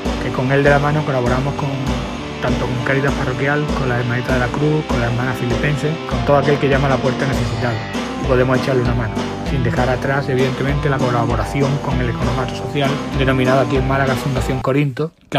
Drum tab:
CC |----------------|----------------|----------------|x---------------|
HH |o---o---o---o---|o---o---o---o---|o---o-----------|----o---o---o---|
SD |o---o---o---o---|o---o---o---o---|o---o---o-o-oooo|o---o---o---o---|
BD |o---o---o---o---|o---o---o---o---|o---o---o---o---|o-----o---o---o-|

CC |----------------|----------------|
HH |o---o---o---o---|o---o---o---o---|
SD |o---o---o---o---|o---o---o---o---|
BD |o-----o---o---o-|o-----o---o---o-|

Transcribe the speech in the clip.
que con él de la mano colaboramos con tanto con Cáritas Parroquial, con la Hermanita de la Cruz, con la Hermana Filipense, con todo aquel que llama a la puerta necesitado, y podemos echarle una mano sin dejar atrás, evidentemente, la colaboración con el economato social, denominado aquí en Málaga Fundación Corinto, que